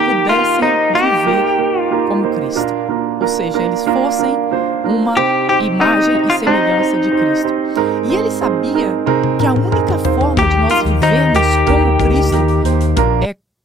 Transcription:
Already playing: D#3 A#3 D#4 G4 A#4
0.28 A#3 D#4 F4 G4 A#4
0.61 A#3 D#4 G4 C5
0.93 A#3 D#4 G4 A#4
1.26 A#3 D#4 G4 A#4
1.58 A#3 D#4 G4 A#4
1.80 F4
1.91 A#3 D#4 G4 A#4
2.23 A#3 D#4 G4 C5
2.56 A#2 A#3 D4 F4 A#4
2.89 A#3 D4 F4 A#4
3.21 A#3 D4 F4 A#4
3.54 A#3 D4 F4 A#4
3.86 A#3 D4 F4 A#4
4.19 A#3 D4 F4 A#4
4.51 A#3 D4 F4 C5
4.84 A#3 D4 F4 A#4
5.16 C3 C4 D#4 G4 C5
5.49 C4 D#4 G4 C5
5.81 C4 D#4 G4 C5
6.13 C4 D#4 G4 D#5
6.30 F4
6.46 C4 D#4 G4 C5
6.78 C4 D#4 G4 C5
7.11 C4 D#4 G4 C5
7.44 C4 D#4 G4 C5
7.76 G#2 C4 D#4 G#4 A#4
8.09 C4 D#4 G#4 C5
8.41 C4 D#4 G#4 C5
8.74 C4 D#4 G#4 A#4
9.06 C4 D#4 G#4 A#4, high tom
9.24 high tom
9.39 C4 D#4 G#4 A#4 A#5, mid tom
9.56 mid tom
9.71 C4 D#4 G#4 A#4 G#5, mid tom
9.88 mid tom
10.04 C4 D#4 G#4 C5 F5, floor tom
10.21 floor tom
10.37 D#2 D#3 A#3 D#4 G4 A#4, kick, closed hi-hat
10.69 A#3 D#4 F4 G4 A#4, closed hi-hat
10.85 D#2, closed hi-hat
11.01 D#2 A#3 D#4 G4 C5, closed hi-hat
11.34 D#2 A#3 D#4 G4 A#4, closed hi-hat
11.51 closed hi-hat
11.66 D#2 A#3 D#4 G4 A#4, kick, closed hi-hat
11.99 D2 A#3 D#4 G4 A#4, kick, closed hi-hat
12.16 closed hi-hat
12.31 D#2 A#3 D#4 G4 A#4, closed hi-hat
12.48 closed hi-hat
12.64 D#2 A#3 D#4 G4 C5, closed hi-hat
12.81 closed hi-hat
12.96 A#1 A#2 A#3 D4 F4 A#4, kick, closed hi-hat

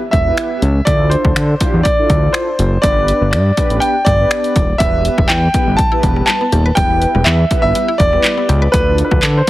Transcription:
Already playing: downlifter
0.11 E1 E5, kick, closed hi-hat
0.26 B3 E4 G4 B4
0.37 finger snap, closed hi-hat
0.62 C#2, closed hi-hat
0.85 D2 D4 E4 F4 A4 D5, kick, closed hi-hat
1.10 C5, closed hi-hat
1.25 D2, kick
1.36 D3, finger snap, closed hi-hat
1.60 D4 E4 F4 G4, kick, closed hi-hat
1.74 E2
1.83 D5, kick, closed hi-hat
1.98 D4 E4 F4 A4
2.10 D2, kick, closed hi-hat
2.33 C5, finger snap, closed hi-hat
2.59 F#1, closed hi-hat
2.82 G1 B3 D4 G4 B4 D5, kick, closed hi-hat
3.08 closed hi-hat
3.21 G1
3.31 G2 D5, finger snap, closed hi-hat
3.57 B3 D4 G4 B4, kick, closed hi-hat
3.70 A1, closed hi-hat
3.80 G5, closed hi-hat
4.05 G1 D5, kick, closed hi-hat
4.19 B3 D4 G4 B4
4.31 finger snap, closed hi-hat
4.44 closed hi-hat
4.56 D#1, kick, closed hi-hat
4.78 E1 G3 B3 E4 G4 B4 E5, kick, closed hi-hat
5.05 closed hi-hat
5.18 E1 G3, kick
5.28 E2 G5, clap, closed hi-hat
5.54 B3 E4 G4 B4, kick, closed hi-hat
5.67 G1
5.77 G3 A5, kick, closed hi-hat
5.92 B3 E4 G4 B4
6.03 E1, kick, closed hi-hat
6.16 G3
6.26 G3 A5, clap, closed hi-hat
6.41 B3
6.52 D#1 G4, closed hi-hat
6.66 B4
6.75 E1 G3 B3 E4 G4 B4 G5, kick, closed hi-hat
7.02 closed hi-hat
7.15 E1 G3
7.24 E2 E5, clap, closed hi-hat
7.51 B3 E4 G4 B4, kick, closed hi-hat
7.62 G1 E5
7.75 G3, closed hi-hat
7.88 E4
7.98 E1 D5, kick, closed hi-hat
8.13 G3 B3 E4 G4 B4
8.24 G3, clap, closed hi-hat
8.38 B3
8.49 C#2 G4, closed hi-hat
8.62 B4
8.72 D2 F3 D4 E4 F4 A4 B4, kick, closed hi-hat
8.98 closed hi-hat
9.05 B4
9.11 D2 F3, kick
9.23 D3, clap, closed hi-hat
9.37 C5

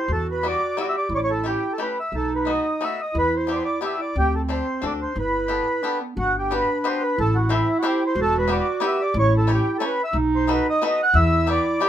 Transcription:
Already playing: E4 C5
0.08 E2 F#4
0.13 A4
0.32 B4
0.43 G3 B3 E4 F#4
0.48 D5
0.77 G3 B3 E4 F#4 G4 E5
0.82 D5
0.89 E5
0.97 D5
1.09 A1 E4
1.15 C#5 D5
1.24 C#5
1.31 A4
1.44 A3 C#4 E4 G4
1.73 A4
1.78 A3 C#4 E4 G4 B4
2.00 E5
2.12 B1 D#4 A4
2.36 B4
2.45 A3 B3 D#4 F#4
2.50 D#5
2.81 A3 B3 D#4 F#4 E5
3.02 D#5
3.14 E2 E4
3.19 B4
3.37 C5
3.47 B3 D4 E4 G4
3.52 D5
3.56 C5
3.65 D5
3.81 B3 D4 E4 G4
3.86 E5
3.98 E4 D5
4.16 D2 C4 G4
4.36 A4
4.49 C4 D4 G4 A4 C5
4.82 D2 C4 D4 F#4 A4
4.86 D5
5.02 C5
5.15 G1 E4 B4
5.48 B3 D4 G4 A4
5.82 B3 D4 G4 A4
6.02 B3
6.16 G1 D4 F#4
6.39 G4
6.51 B3 D4 F#4 G4 B4
6.84 B3 D4 F#4 G4 B4 C5
7.02 B4
7.17 A1 E4 A4
7.36 F#4
7.49 C4 E4 G4 A4 C5
7.79 C4 F#4
7.83 E4 G4 A4 C5
7.88 G4
8.07 C5
8.15 E1 F#4
8.22 A4
8.39 B4
8.48 B3 E4 F#4 G4 B4
8.52 D5
8.80 B3 E4 F#4 G4 B4
8.87 E5
9.02 D5
9.14 A1 E4
9.19 C#5
9.38 A4
9.47 C#4 E4 G4 A4 C#5
9.54 G4
9.78 C#4 E4 G4 A4 C#5
9.87 B4
10.04 E5
10.13 B1 D#4
10.36 C5
10.47 B3 D#4 F#4 A4 B4
10.52 B4
10.70 D#5
10.82 B3 D#4 F#4 A4 B4 D#5
11.03 F#5
11.14 E2 E4 E5
11.47 B3 D4 E4 G4 B4
11.51 D5
11.80 B3 D4 E4 G4 B4

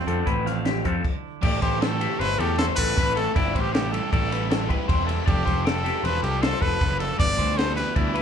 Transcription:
Already playing: F2 A3 C4 E4
0.07 F2 D3 A4, closed hi-hat
0.26 A1 E4 B4, kick, closed hi-hat
0.45 F2 A3 F5, snare, closed hi-hat
0.65 G4, snare, closed hi-hat
0.84 F2 C4 A4, kick, closed hi-hat
1.05 kick, crash
1.42 A1 A3 C4 E4 G4 A4 D5, kick, crash
1.62 A1 C4 E4 G4 A4 C5, kick, snare, ride
1.81 A3 C4 E4 A4 G5, snare, ride
2.01 C4 E4 G4 A4, ride
2.19 G1 A3 C4 E4 A4 B4 C5, snare, ride
2.38 E2 A3 C4 E4 G4 A4, ride
2.58 A3 C4 E4 A4 C5, snare, ride
2.76 A1 C4 E4 A4 B4, kick, snare, ride
2.96 A1 A3 C4 E4 A4 B4, kick, snare, ride
3.15 C4 E4 A4, ride
3.35 G1 G3 C4 E4 G4 D5, kick, ride
3.54 A1 C4 E4 G4 C5, kick, ride
3.61 G4
3.73 G3 C4 E4 G4 A4, snare, ride
3.92 C4 E4 G4 A4, ride
4.12 A1 G3 C4 E4 G4 A4 D5, kick, ride
4.30 G3 C4 E4 G4 B4, snare, ride
4.50 G3 C4 E4 G4 A4, snare, ride
4.68 C4 E4 G4 B4, kick, ride
4.88 E1 G3 C4 E4 G4 C5, kick, ride
5.07 C4 E4 G4 A4, ride
5.26 F1 F3 C4 F4 G4 A4 D5, kick, ride
5.46 F1 C4 F4 A4 C5, kick, snare, ride
5.65 F3 C4 F4 A4 G5, snare, ride
5.84 C4 F4 G4 A4, snare, ride
6.04 E1 F3 C4 F4 A4 B4 C5, snare, ride
6.22 C2 F3 C4 F4 G4 A4, ride
6.42 F3 C4 F4 A4 C5, snare, ride
6.61 F1 C4 F4 A4 B4, kick, ride
6.80 F#1 F3 C4 F4 A4 B4, kick, snare, ride
6.99 C4 F4 A4, ride
7.18 G1 G3 B3 E4 B4 D5, kick, ride
7.38 D2 B3 E4 B4 C5, kick, ride
7.57 G3 B3 E4 A4 B4 C5, snare, ride
7.76 B3 E4 G4 B4, snare, ride
7.94 D2 G3 B3 E4 B4 D5, kick, ride
8.14 G3 B3 E4 B4, ride

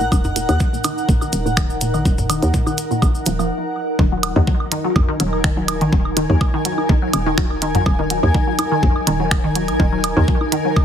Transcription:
Already playing: D#4 A#4 F#5
0.00 A#1 A#2, cabasa
0.12 D#1 D#3, kick, cabasa, high woodblock
0.24 mid tom, low bongo, cabasa
0.36 A#2, closed hi-hat, cabasa
0.49 D#2 D#3, closed hi-hat, cabasa, high woodblock
0.60 kick, cabasa
0.73 A#2, cabasa
0.84 D#3, closed hi-hat, low bongo, cabasa, high woodblock
0.98 cabasa
1.09 A#1 A#2, kick, cabasa
1.21 D#3, cabasa, high woodblock
1.33 D#1, closed hi-hat, cabasa
1.46 A#2, low bongo, cabasa
1.57 D#3, finger snap, kick, cabasa, high woodblock
1.70 cabasa
1.81 A#2, closed hi-hat, cabasa
1.94 A#1 D#3, cabasa, high woodblock
2.05 D#1, kick, low bongo, cabasa
2.18 A#2, mid tom, cabasa
2.30 D#3, closed hi-hat, cabasa, high woodblock
2.43 D#2, closed hi-hat, cabasa
2.54 A#2, kick, cabasa
2.67 D#3, low bongo, cabasa, high woodblock
2.78 closed hi-hat, cabasa
2.91 A#2, cabasa
3.02 A#1 D#3, kick, cabasa, high woodblock
3.15 cabasa
3.26 D#1 F3, closed hi-hat, low bongo, cabasa
3.39 F3, cabasa, high woodblock
3.99 D#1 D#3 D#4, kick
4.12 F#3
4.23 closed hi-hat, high woodblock
4.35 D#2 D#3 A#4, mid tom, low bongo
4.47 F#3, kick
4.60 high woodblock
4.70 D#3 G#5, closed hi-hat
4.84 F#3
4.96 A#1, kick, mid tom, low bongo, high woodblock
5.09 D#3
5.20 D#1 F#3, closed hi-hat
5.33 high woodblock
5.44 D#3, finger snap, kick
5.57 F#3, low bongo
5.68 closed hi-hat, high woodblock
5.81 A#1 D#3, closed hi-hat
5.93 D#1 F#3, kick
6.05 high woodblock
6.17 D#3, closed hi-hat, low bongo
6.30 D#2 F#3, mid tom
6.41 kick, high woodblock
6.54 D#3
6.65 F#3, closed hi-hat
6.78 low bongo, high woodblock
6.89 A#1 D#3, kick
7.02 F#3
7.13 D#1, closed hi-hat, high woodblock
7.26 D#3
7.38 F#3, finger snap, kick, low bongo
7.51 high woodblock
7.62 D#3, closed hi-hat
7.75 A#1 F#3, closed hi-hat, mid tom
7.86 D#1, kick, high woodblock
7.99 D#3, low bongo
8.10 F#3, closed hi-hat
8.23 D#2, mid tom, high woodblock
8.34 D#3, kick
8.47 F#3
8.59 closed hi-hat, low bongo, high woodblock
8.72 D#3
8.83 A#1 F#3, kick, mid tom
8.96 high woodblock
9.07 D#1 D#3, closed hi-hat
9.20 F#3, low bongo
9.31 finger snap, kick, high woodblock
9.44 D#3
9.55 F#3, closed hi-hat
9.68 A#1, closed hi-hat, high woodblock
9.80 D#1 D#3, kick, low bongo
9.92 F#3
10.04 closed hi-hat, high woodblock
10.17 D#2 D#3, mid tom
10.28 F#3, kick
10.41 low bongo, high woodblock
10.52 D#3, closed hi-hat
10.65 F#3
10.76 kick, high woodblock

